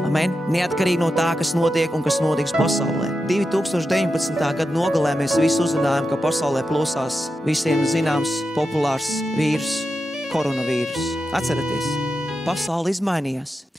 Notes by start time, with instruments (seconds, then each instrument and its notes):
Already playing: upright piano D3 F#3 D4 F#4 B4, harmonium D3 B3 B4
0.71 upright piano A4
1.16 upright piano B4
1.62 upright piano B4
2.08 upright piano C#5
2.54 harmonium E3 G#4, upright piano E5
2.58 upright piano C#3 G#3 E4 G#4
3.91 upright piano E5
4.36 upright piano D5
4.84 upright piano C#5
5.31 upright piano A2 E3 E4 C#5, harmonium A4
5.35 upright piano C#4
5.77 upright piano C#5
6.23 upright piano B4
6.69 upright piano A4
7.66 upright piano A2 E3 C#4, fiddle A4
8.06 fiddle C#5
8.12 upright piano A2, fiddle B4
8.60 upright piano E3, fiddle A4
9.08 upright piano A3
9.55 upright piano C#4, fiddle C#5
10.14 fiddle D5
10.23 fiddle C#5
10.32 fiddle B4
10.40 fiddle C#5
10.49 fiddle C#5
10.94 upright piano E2, fiddle B4
11.39 upright piano B2, fiddle B4
11.85 upright piano D3
12.28 upright piano B3, fiddle G#4
12.56 fiddle G#4 A4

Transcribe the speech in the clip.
Amen. Neatkarīgi no tā, kas notiek un kas notiks pasaulē. 2019. gada nogalē mēs visi uzzinājām, ka pasaulē plosās visiem zināms populārs vīrus, koronavīrus. Atcerieties! Pasaule izmainījās.